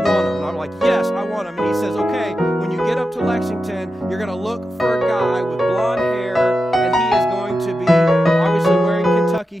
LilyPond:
<<
  \new Staff \with { instrumentName = "Grand piano" } { \time 2/4 \key b \major \tempo 4 = 77 <b' dis''>4 <ais' cis''>4 | <gis' b'>8 <e' gis'>8 <fis' ais'>8 <gis' b'>8 | <dis' fis'>4. r8 | <b' dis''>16 <ais' cis''>16 <gis' b'>8 <ais' cis''>16 <cis'' e''>16 <b' dis''>8 |
<b' e''>8 <dis'' fis''>16 <fis'' ais''>16 <e'' gis''>4 | <b' e''>16 <ais' cis''>16 <b' dis''>16 <gis' b'>16 <gis' cis''>8 <gis' b'>8 | }
  \new Staff \with { instrumentName = "Grand piano" } { \clef bass \time 2/4 \key b \major fis,4 <fis ais cis'>4 | gis,4 <e b e'>4 | <fis, fis b>4 <fis, fis ais cis'>4 | b,8 b,8 b,8 b,8 |
b,8 b,8 b,8 b,8 | e8 e8 eis8 eis8 | }
>>